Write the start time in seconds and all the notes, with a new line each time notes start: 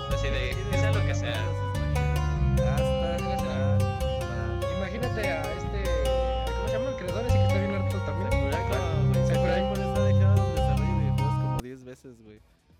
Already playing: G#4
0.10 G#1 C#5
0.51 G#1 G#4
0.71 G1 C#4
0.93 D4
1.34 B4
1.74 D2 D4
1.96 B3
2.16 F4
2.36 C2
2.57 C5
2.78 C4
3.18 G4
3.39 G2 C5
3.80 E2 G4
4.00 C#2 C4
4.21 F4
4.62 C#5
5.02 G#1 F4
5.23 C#4
5.44 G#4
5.64 A#1
5.85 C5
6.05 C4
6.47 A#4
6.66 A#2 C5
7.08 G#2 A#4
7.28 G2 C4
7.49 C#4
7.90 A#4
8.31 C#2 C#4
8.52 A#3
8.73 G4
8.93 C2
9.14 C5
9.34 C4
9.75 G4
9.95 G2 C5
10.36 C#2 G4
10.57 C2 C4
10.77 D#4
11.18 D#4